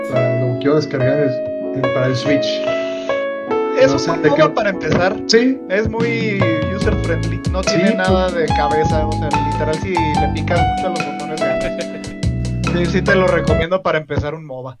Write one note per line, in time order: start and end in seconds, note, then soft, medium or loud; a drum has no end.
0.00 0.13 A3 medium
0.00 0.15 C#4 medium
0.00 0.16 E4 medium
0.00 0.17 F4 medium
0.00 0.17 B4 medium
0.00 0.17 C#5 medium
0.13 1.43 A3 medium
0.13 1.44 C#4 medium
0.13 1.44 E4 medium
0.13 1.45 F#4 medium
0.13 1.01 E5 medium
0.18 1.46 G#4 medium
1.00 1.85 D#5 medium
1.61 2.16 A3 medium
1.61 2.16 C#4 medium
1.61 2.17 E4 medium
1.61 2.17 F#4 medium
1.65 2.18 A4 medium
1.84 2.26 C#5 medium
2.21 3.34 A3 medium
2.21 3.35 C#4 medium
2.21 3.35 E4 medium
2.21 3.36 F#4 medium
2.21 2.63 D#5 medium
2.26 2.32 G#4 medium
2.32 3.39 A4 medium
2.67 3.09 E5 medium
3.09 3.47 C#5 medium
3.47 4.04 B3 medium
3.47 4.04 C#4 medium
3.47 4.05 E4 medium
3.47 4.05 F#4 medium
3.47 6.50 A4 medium
3.51 4.06 A4 medium
4.11 4.66 B3 medium
4.11 4.67 C#4 medium
4.11 4.67 E4 medium
4.11 4.68 F#4 medium
4.15 4.68 B4 medium
4.72 5.98 B3 medium
4.72 5.98 C#4 medium
4.72 5.99 E4 medium
4.72 5.99 F#4 medium
4.76 4.82 A4 medium
4.83 6.03 B4 medium
5.97 6.73 C3 medium
5.97 6.72 A#3 medium
5.97 6.06 C#4 medium
5.97 6.74 F4 medium
5.97 snare soft
6.02 6.76 D4 medium
6.02 6.74 A4 medium
6.21 high tom medium
6.40 7.69 C#5 medium
6.40 mid tom medium
6.62 floor tom medium
6.80 7.34 A1 medium
6.80 8.11 B3 medium
6.80 8.11 C#4 medium
6.80 8.12 E4 medium
6.80 8.10 G#4 medium
6.80 kick medium
6.80 closed hi-hat medium
6.84 8.12 A4 medium
7.04 closed hi-hat soft
7.23 closed hi-hat medium
7.45 muted fretless electric bass stroke soft
7.45 kick medium
7.45 closed hi-hat soft
7.63 8.52 E5 medium
7.63 closed hi-hat medium
7.67 cross-stick loud
7.87 closed hi-hat soft
8.05 kick medium
8.05 closed hi-hat medium
8.27 8.83 G#3 medium
8.27 8.83 B3 medium
8.27 8.84 C#4 medium
8.27 8.84 E4 medium
8.27 closed hi-hat soft
8.32 8.85 B4 medium
8.48 9.35 G#5 loud
8.48 kick medium
8.48 closed hi-hat medium
8.71 muted fretless electric bass stroke soft
8.71 closed hi-hat soft
8.88 9.24 G#1 medium
8.88 10.01 G#3 medium
8.88 10.01 B3 medium
8.88 10.02 C#4 medium
8.88 10.02 E4 medium
8.88 kick medium
8.88 closed hi-hat medium
8.93 10.03 F#4 medium
9.12 closed hi-hat soft
9.31 9.67 A1 medium
9.31 9.92 A5 medium
9.31 cross-stick loud
9.31 closed hi-hat medium
9.52 cross-stick soft
9.52 closed hi-hat soft
9.73 closed hi-hat medium
9.95 10.13 E1 medium
9.95 10.16 A5 medium
9.95 closed hi-hat soft
10.13 10.67 G1 loud
10.13 10.70 G3 medium
10.13 10.71 B3 medium
10.13 10.71 D4 medium
10.13 10.72 E4 medium
10.13 10.25 G5 loud
10.13 kick loud
10.13 closed hi-hat medium
10.17 10.72 A4 medium
10.37 closed hi-hat soft
10.50 10.57 F5 medium
10.56 11.43 F#5 loud
10.56 kick medium
10.56 closed hi-hat medium
10.77 11.32 G3 medium
10.77 11.33 B3 medium
10.77 11.33 D4 medium
10.77 11.34 E4 medium
10.77 closed hi-hat soft
10.81 11.34 A4 medium
10.81 muted fretless electric bass stroke soft
10.96 closed hi-hat medium
11.00 cross-stick loud
11.20 closed hi-hat soft
11.38 12.64 G3 medium
11.38 11.46 A#3 soft
11.38 12.65 D4 medium
11.38 12.65 E4 medium
11.38 13.12 E5 medium
11.38 closed hi-hat medium
11.42 12.63 B3 medium
11.42 12.66 G4 medium
11.61 closed hi-hat soft
11.81 closed hi-hat medium
12.04 muted fretless electric bass stroke soft
12.04 closed hi-hat soft
12.23 12.67 B1 medium
12.23 kick medium
12.23 closed hi-hat medium
12.45 closed hi-hat soft
12.63 13.38 F3 medium
12.63 13.39 B3 medium
12.63 13.39 C#4 medium
12.63 13.40 E4 medium
12.63 closed hi-hat medium
12.67 13.51 C#2 medium
12.67 13.40 A4 medium
12.67 cross-stick medium
12.85 cross-stick soft
12.85 closed hi-hat soft
13.06 13.50 C#5 medium
13.06 closed hi-hat medium
13.28 closed hi-hat soft
13.46 13.63 F#1 medium
13.46 13.63 F#3 medium
13.46 13.63 A3 medium
13.46 13.63 C#4 medium
13.46 13.63 E4 medium
13.46 13.63 E5 medium
13.46 kick loud
13.46 closed hi-hat medium
13.51 13.63 G#4 medium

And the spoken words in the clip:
Para lo quiero descargar el- para el Switch. Es no un buen modo para empezar. Sí, Es muy user friendly, no Sí, tiene pues- nada de cabeza, o sea, literal si le picas mucho a los botones ganas. Sí, sí te lo recomiendo para empezar un MOBA.